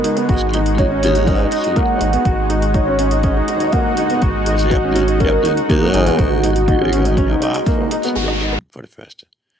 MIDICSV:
0, 0, Header, 1, 8, 480
1, 0, Start_track
1, 0, Tempo, 491803
1, 280, Time_signature, 4, 2, 24, 8
1, 8383, End_track
2, 0, Start_track
2, 0, Title_t, "Soft synth lead"
2, 0, Program_c, 0, 80
2, 0, Note_on_c, 0, 70, 81
2, 171, Note_off_c, 0, 70, 0
2, 768, Note_on_c, 0, 73, 85
2, 1243, Note_on_c, 0, 75, 92
2, 1258, Note_off_c, 0, 73, 0
2, 1725, Note_on_c, 0, 78, 103
2, 1740, Note_off_c, 0, 75, 0
2, 2203, Note_off_c, 0, 78, 0
2, 2670, Note_on_c, 0, 73, 83
2, 3145, Note_on_c, 0, 75, 92
2, 3159, Note_off_c, 0, 73, 0
2, 3628, Note_on_c, 0, 78, 103
2, 3643, Note_off_c, 0, 75, 0
2, 4114, Note_off_c, 0, 78, 0
2, 4586, Note_on_c, 0, 66, 87
2, 5069, Note_on_c, 0, 70, 104
2, 5083, Note_off_c, 0, 66, 0
2, 5555, Note_off_c, 0, 70, 0
2, 5792, Note_on_c, 0, 68, 100
2, 6029, Note_on_c, 0, 66, 107
2, 6044, Note_off_c, 0, 68, 0
2, 7475, Note_off_c, 0, 66, 0
2, 8383, End_track
3, 0, Start_track
3, 0, Title_t, "Synth arpeggio sound"
3, 0, Program_c, 1, 84
3, 7961, Note_on_c, 1, 68, 70
3, 8041, Note_off_c, 1, 68, 0
3, 8081, Note_on_c, 1, 75, 87
3, 8195, Note_off_c, 1, 75, 0
3, 8322, Note_on_c, 1, 71, 63
3, 8383, Note_off_c, 1, 71, 0
3, 8383, End_track
4, 0, Start_track
4, 0, Title_t, "Felt piano"
4, 0, Program_c, 2, 0
4, 39, Note_on_c, 2, 63, 78
4, 116, Note_off_c, 2, 63, 0
4, 160, Note_on_c, 2, 59, 74
4, 237, Note_off_c, 2, 59, 0
4, 285, Note_on_c, 2, 66, 84
4, 437, Note_off_c, 2, 66, 0
4, 528, Note_on_c, 2, 63, 76
4, 679, Note_off_c, 2, 63, 0
4, 763, Note_on_c, 2, 63, 74
4, 839, Note_off_c, 2, 63, 0
4, 882, Note_on_c, 2, 61, 71
4, 958, Note_off_c, 2, 61, 0
4, 1004, Note_on_c, 2, 61, 70
4, 1080, Note_off_c, 2, 61, 0
4, 1120, Note_on_c, 2, 63, 66
4, 1197, Note_off_c, 2, 63, 0
4, 1240, Note_on_c, 2, 61, 80
4, 1317, Note_off_c, 2, 61, 0
4, 1362, Note_on_c, 2, 63, 75
4, 1438, Note_off_c, 2, 63, 0
4, 1480, Note_on_c, 2, 63, 70
4, 1634, Note_off_c, 2, 63, 0
4, 1718, Note_on_c, 2, 58, 78
4, 1872, Note_off_c, 2, 58, 0
4, 1959, Note_on_c, 2, 63, 77
4, 2036, Note_off_c, 2, 63, 0
4, 2077, Note_on_c, 2, 59, 78
4, 2155, Note_off_c, 2, 59, 0
4, 2198, Note_on_c, 2, 66, 84
4, 2352, Note_off_c, 2, 66, 0
4, 2436, Note_on_c, 2, 63, 74
4, 2591, Note_off_c, 2, 63, 0
4, 2680, Note_on_c, 2, 63, 81
4, 2757, Note_off_c, 2, 63, 0
4, 2806, Note_on_c, 2, 61, 73
4, 2881, Note_off_c, 2, 61, 0
4, 2919, Note_on_c, 2, 61, 77
4, 2996, Note_off_c, 2, 61, 0
4, 3043, Note_on_c, 2, 63, 69
4, 3119, Note_off_c, 2, 63, 0
4, 3157, Note_on_c, 2, 61, 85
4, 3235, Note_off_c, 2, 61, 0
4, 3285, Note_on_c, 2, 63, 77
4, 3360, Note_off_c, 2, 63, 0
4, 3402, Note_on_c, 2, 63, 69
4, 3555, Note_off_c, 2, 63, 0
4, 3645, Note_on_c, 2, 58, 84
4, 3797, Note_off_c, 2, 58, 0
4, 3882, Note_on_c, 2, 63, 83
4, 3958, Note_off_c, 2, 63, 0
4, 4002, Note_on_c, 2, 59, 73
4, 4078, Note_off_c, 2, 59, 0
4, 4122, Note_on_c, 2, 66, 90
4, 4275, Note_off_c, 2, 66, 0
4, 4362, Note_on_c, 2, 63, 80
4, 4515, Note_off_c, 2, 63, 0
4, 4598, Note_on_c, 2, 63, 78
4, 4676, Note_off_c, 2, 63, 0
4, 4723, Note_on_c, 2, 61, 71
4, 4799, Note_off_c, 2, 61, 0
4, 4835, Note_on_c, 2, 61, 77
4, 4913, Note_off_c, 2, 61, 0
4, 4952, Note_on_c, 2, 63, 71
4, 5031, Note_off_c, 2, 63, 0
4, 5078, Note_on_c, 2, 61, 84
4, 5156, Note_off_c, 2, 61, 0
4, 5195, Note_on_c, 2, 63, 72
4, 5273, Note_off_c, 2, 63, 0
4, 5321, Note_on_c, 2, 63, 70
4, 5474, Note_off_c, 2, 63, 0
4, 5558, Note_on_c, 2, 58, 86
4, 5712, Note_off_c, 2, 58, 0
4, 5802, Note_on_c, 2, 63, 80
4, 5878, Note_off_c, 2, 63, 0
4, 5918, Note_on_c, 2, 59, 74
4, 5996, Note_off_c, 2, 59, 0
4, 6041, Note_on_c, 2, 66, 86
4, 6194, Note_off_c, 2, 66, 0
4, 6284, Note_on_c, 2, 63, 77
4, 6436, Note_off_c, 2, 63, 0
4, 6523, Note_on_c, 2, 63, 83
4, 6599, Note_off_c, 2, 63, 0
4, 6646, Note_on_c, 2, 61, 74
4, 6721, Note_off_c, 2, 61, 0
4, 6767, Note_on_c, 2, 61, 75
4, 6842, Note_off_c, 2, 61, 0
4, 6885, Note_on_c, 2, 63, 67
4, 6960, Note_off_c, 2, 63, 0
4, 7004, Note_on_c, 2, 61, 86
4, 7080, Note_off_c, 2, 61, 0
4, 7129, Note_on_c, 2, 63, 78
4, 7203, Note_off_c, 2, 63, 0
4, 7246, Note_on_c, 2, 63, 74
4, 7398, Note_off_c, 2, 63, 0
4, 7492, Note_on_c, 2, 58, 80
4, 7641, Note_off_c, 2, 58, 0
4, 7727, Note_on_c, 2, 63, 83
4, 7802, Note_off_c, 2, 63, 0
4, 7852, Note_on_c, 2, 59, 80
4, 7925, Note_off_c, 2, 59, 0
4, 7964, Note_on_c, 2, 66, 69
4, 8116, Note_off_c, 2, 66, 0
4, 8205, Note_on_c, 2, 63, 60
4, 8357, Note_off_c, 2, 63, 0
4, 8383, End_track
5, 0, Start_track
5, 0, Title_t, "Analog synth pad"
5, 0, Program_c, 3, 89
5, 0, Note_on_c, 3, 56, 80
5, 0, Note_on_c, 3, 59, 88
5, 0, Note_on_c, 3, 66, 74
5, 235, Note_off_c, 3, 59, 0
5, 235, Note_off_c, 3, 66, 0
5, 284, Note_on_c, 3, 63, 78
5, 294, Note_on_c, 3, 66, 92
5, 7917, Note_off_c, 3, 56, 0
5, 7923, Note_off_c, 3, 63, 0
5, 7928, Note_off_c, 3, 66, 0
5, 7960, Note_on_c, 3, 66, 66
5, 7961, Note_on_c, 3, 56, 73
5, 7963, Note_on_c, 3, 59, 82
5, 8383, Note_off_c, 3, 56, 0
5, 8383, Note_off_c, 3, 59, 0
5, 8383, Note_off_c, 3, 66, 0
5, 8383, End_track
6, 0, Start_track
6, 0, Title_t, "Sub bass"
6, 0, Program_c, 4, 38
6, 283, Note_on_c, 4, 32, 94
6, 1416, Note_off_c, 4, 32, 0
6, 1956, Note_on_c, 4, 32, 84
6, 2116, Note_off_c, 4, 32, 0
6, 2198, Note_on_c, 4, 32, 98
6, 3334, Note_off_c, 4, 32, 0
6, 4118, Note_on_c, 4, 32, 96
6, 5254, Note_off_c, 4, 32, 0
6, 5791, Note_on_c, 4, 32, 87
6, 5954, Note_off_c, 4, 32, 0
6, 6038, Note_on_c, 4, 32, 98
6, 7174, Note_off_c, 4, 32, 0
6, 7958, Note_on_c, 4, 32, 76
6, 8383, Note_off_c, 4, 32, 0
6, 8383, End_track
7, 0, Start_track
7, 0, Title_t, "Downlifter"
7, 0, Program_c, 5, 103
7, 7956, Note_on_c, 5, 60, 52
7, 8383, Note_off_c, 5, 60, 0
7, 8383, End_track
8, 0, Start_track
8, 0, Title_t, "Drums"
8, 41, Note_on_c, 9, 42, 73
8, 139, Note_off_c, 9, 42, 0
8, 163, Note_on_c, 9, 42, 39
8, 260, Note_off_c, 9, 42, 0
8, 281, Note_on_c, 9, 42, 28
8, 283, Note_on_c, 9, 36, 94
8, 379, Note_off_c, 9, 42, 0
8, 380, Note_off_c, 9, 36, 0
8, 522, Note_on_c, 9, 42, 70
8, 620, Note_off_c, 9, 42, 0
8, 644, Note_on_c, 9, 42, 38
8, 741, Note_off_c, 9, 42, 0
8, 763, Note_on_c, 9, 36, 93
8, 764, Note_on_c, 9, 42, 28
8, 860, Note_off_c, 9, 36, 0
8, 862, Note_off_c, 9, 42, 0
8, 1005, Note_on_c, 9, 42, 69
8, 1102, Note_off_c, 9, 42, 0
8, 1124, Note_on_c, 9, 42, 43
8, 1222, Note_off_c, 9, 42, 0
8, 1241, Note_on_c, 9, 36, 90
8, 1244, Note_on_c, 9, 42, 31
8, 1339, Note_off_c, 9, 36, 0
8, 1342, Note_off_c, 9, 42, 0
8, 1482, Note_on_c, 9, 42, 74
8, 1580, Note_off_c, 9, 42, 0
8, 1600, Note_on_c, 9, 42, 42
8, 1698, Note_off_c, 9, 42, 0
8, 1719, Note_on_c, 9, 36, 97
8, 1720, Note_on_c, 9, 42, 30
8, 1817, Note_off_c, 9, 36, 0
8, 1817, Note_off_c, 9, 42, 0
8, 1959, Note_on_c, 9, 42, 67
8, 2057, Note_off_c, 9, 42, 0
8, 2080, Note_on_c, 9, 42, 39
8, 2177, Note_off_c, 9, 42, 0
8, 2198, Note_on_c, 9, 36, 99
8, 2198, Note_on_c, 9, 42, 30
8, 2295, Note_off_c, 9, 42, 0
8, 2296, Note_off_c, 9, 36, 0
8, 2439, Note_on_c, 9, 42, 65
8, 2536, Note_off_c, 9, 42, 0
8, 2560, Note_on_c, 9, 42, 37
8, 2657, Note_off_c, 9, 42, 0
8, 2677, Note_on_c, 9, 36, 101
8, 2677, Note_on_c, 9, 42, 27
8, 2774, Note_off_c, 9, 42, 0
8, 2775, Note_off_c, 9, 36, 0
8, 2916, Note_on_c, 9, 42, 65
8, 3014, Note_off_c, 9, 42, 0
8, 3036, Note_on_c, 9, 42, 39
8, 3134, Note_off_c, 9, 42, 0
8, 3155, Note_on_c, 9, 42, 30
8, 3157, Note_on_c, 9, 36, 89
8, 3252, Note_off_c, 9, 42, 0
8, 3255, Note_off_c, 9, 36, 0
8, 3396, Note_on_c, 9, 42, 68
8, 3494, Note_off_c, 9, 42, 0
8, 3516, Note_on_c, 9, 42, 41
8, 3614, Note_off_c, 9, 42, 0
8, 3635, Note_on_c, 9, 42, 28
8, 3639, Note_on_c, 9, 36, 97
8, 3733, Note_off_c, 9, 42, 0
8, 3736, Note_off_c, 9, 36, 0
8, 3875, Note_on_c, 9, 42, 66
8, 3973, Note_off_c, 9, 42, 0
8, 3999, Note_on_c, 9, 42, 36
8, 4097, Note_off_c, 9, 42, 0
8, 4115, Note_on_c, 9, 42, 27
8, 4120, Note_on_c, 9, 36, 92
8, 4213, Note_off_c, 9, 42, 0
8, 4217, Note_off_c, 9, 36, 0
8, 4355, Note_on_c, 9, 42, 63
8, 4453, Note_off_c, 9, 42, 0
8, 4481, Note_on_c, 9, 42, 36
8, 4578, Note_off_c, 9, 42, 0
8, 4598, Note_on_c, 9, 36, 100
8, 4599, Note_on_c, 9, 42, 26
8, 4696, Note_off_c, 9, 36, 0
8, 4697, Note_off_c, 9, 42, 0
8, 4837, Note_on_c, 9, 42, 65
8, 4935, Note_off_c, 9, 42, 0
8, 4958, Note_on_c, 9, 42, 38
8, 5055, Note_off_c, 9, 42, 0
8, 5077, Note_on_c, 9, 42, 30
8, 5079, Note_on_c, 9, 36, 90
8, 5174, Note_off_c, 9, 42, 0
8, 5177, Note_off_c, 9, 36, 0
8, 5319, Note_on_c, 9, 42, 65
8, 5416, Note_off_c, 9, 42, 0
8, 5439, Note_on_c, 9, 42, 38
8, 5537, Note_off_c, 9, 42, 0
8, 5558, Note_on_c, 9, 36, 93
8, 5560, Note_on_c, 9, 42, 27
8, 5656, Note_off_c, 9, 36, 0
8, 5657, Note_off_c, 9, 42, 0
8, 5796, Note_on_c, 9, 42, 67
8, 5894, Note_off_c, 9, 42, 0
8, 5920, Note_on_c, 9, 42, 37
8, 6017, Note_off_c, 9, 42, 0
8, 6038, Note_on_c, 9, 36, 104
8, 6039, Note_on_c, 9, 42, 27
8, 6136, Note_off_c, 9, 36, 0
8, 6137, Note_off_c, 9, 42, 0
8, 6281, Note_on_c, 9, 42, 67
8, 6379, Note_off_c, 9, 42, 0
8, 6401, Note_on_c, 9, 42, 38
8, 6498, Note_off_c, 9, 42, 0
8, 6518, Note_on_c, 9, 36, 94
8, 6521, Note_on_c, 9, 42, 29
8, 6616, Note_off_c, 9, 36, 0
8, 6618, Note_off_c, 9, 42, 0
8, 6760, Note_on_c, 9, 42, 67
8, 6858, Note_off_c, 9, 42, 0
8, 6883, Note_on_c, 9, 42, 38
8, 6981, Note_off_c, 9, 42, 0
8, 6998, Note_on_c, 9, 36, 92
8, 7004, Note_on_c, 9, 42, 32
8, 7096, Note_off_c, 9, 36, 0
8, 7102, Note_off_c, 9, 42, 0
8, 7240, Note_on_c, 9, 42, 64
8, 7338, Note_off_c, 9, 42, 0
8, 7362, Note_on_c, 9, 42, 39
8, 7459, Note_off_c, 9, 42, 0
8, 7480, Note_on_c, 9, 36, 97
8, 7481, Note_on_c, 9, 42, 28
8, 7577, Note_off_c, 9, 36, 0
8, 7578, Note_off_c, 9, 42, 0
8, 7722, Note_on_c, 9, 42, 69
8, 7819, Note_off_c, 9, 42, 0
8, 7841, Note_on_c, 9, 42, 39
8, 7938, Note_off_c, 9, 42, 0
8, 8383, End_track
0, 0, End_of_file